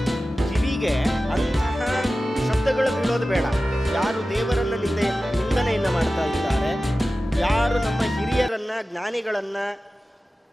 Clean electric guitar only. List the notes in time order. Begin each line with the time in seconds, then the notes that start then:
0.07 G2 E3
0.38 G2 E3
0.55 G2 D3
0.87 G2 D3
1.04 G2 E3
1.36 G2 E3
1.54 D3 A3
1.86 D3 A3
2.03 D3 B3
2.36 D3 B3
2.54 D3 A3
2.85 D3 A3
3.03 D3 B3
3.35 D3 B3
3.53 C3 G3
3.85 C3 G3
4.02 C3 A3
4.35 C3 A3
4.51 C3 G3
4.83 C3 G3
5.00 C3 A3
5.32 C3 A3
5.50 G2 D3
5.82 G2 D3
6.01 G2 E3
6.33 G2 E3
6.51 G2 D3
6.83 G2 D3
6.99 G2 E3
7.32 G2 E3
7.49 G2 D3
7.82 G2 D3
7.99 G2 E3
8.31 G2 E3